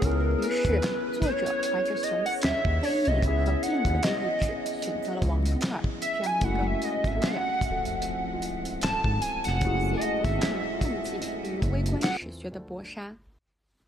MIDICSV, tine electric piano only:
0, 0, Header, 1, 2, 480
1, 0, Start_track
1, 0, Tempo, 800000
1, 12, Time_signature, 4, 2, 24, 8
1, 7301, End_track
2, 0, Start_track
2, 0, Title_t, "Tine electric piano"
2, 0, Program_c, 0, 4
2, 0, Control_c, 0, 64, 127
2, 0, Note_on_c, 0, 59, 58
2, 6, Note_on_c, 0, 61, 58
2, 19, Control_c, 0, 64, 0
2, 29, Note_on_c, 0, 64, 52
2, 40, Note_on_c, 0, 68, 64
2, 130, Control_c, 0, 64, 127
2, 1898, Note_off_c, 0, 59, 0
2, 1905, Note_off_c, 0, 61, 0
2, 1917, Note_off_c, 0, 64, 0
2, 1918, Note_on_c, 0, 59, 57
2, 1922, Note_off_c, 0, 68, 0
2, 1929, Note_on_c, 0, 61, 49
2, 1952, Note_on_c, 0, 64, 54
2, 1965, Note_on_c, 0, 68, 68
2, 3821, Note_off_c, 0, 59, 0
2, 3827, Note_off_c, 0, 61, 0
2, 3838, Note_off_c, 0, 64, 0
2, 3839, Note_on_c, 0, 57, 61
2, 3844, Note_off_c, 0, 68, 0
2, 3848, Note_on_c, 0, 61, 53
2, 3861, Control_c, 0, 64, 0
2, 3863, Note_on_c, 0, 64, 54
2, 3872, Note_on_c, 0, 66, 51
2, 3885, Note_on_c, 0, 56, 59
2, 3960, Control_c, 0, 64, 127
2, 5742, Note_off_c, 0, 57, 0
2, 5746, Note_off_c, 0, 61, 0
2, 5751, Note_off_c, 0, 56, 0
2, 5753, Note_off_c, 0, 64, 0
2, 5758, Note_off_c, 0, 66, 0
2, 5758, Note_on_c, 0, 56, 50
2, 5767, Note_on_c, 0, 61, 52
2, 5781, Note_on_c, 0, 64, 57
2, 5791, Note_on_c, 0, 66, 58
2, 5796, Note_on_c, 0, 57, 61
2, 5802, Note_on_c, 0, 68, 64
2, 5810, Note_off_c, 0, 56, 0
2, 7301, Note_off_c, 0, 57, 0
2, 7301, Note_off_c, 0, 61, 0
2, 7301, Note_off_c, 0, 64, 0
2, 7301, Note_off_c, 0, 66, 0
2, 7301, Note_off_c, 0, 68, 0
2, 7301, End_track
0, 0, End_of_file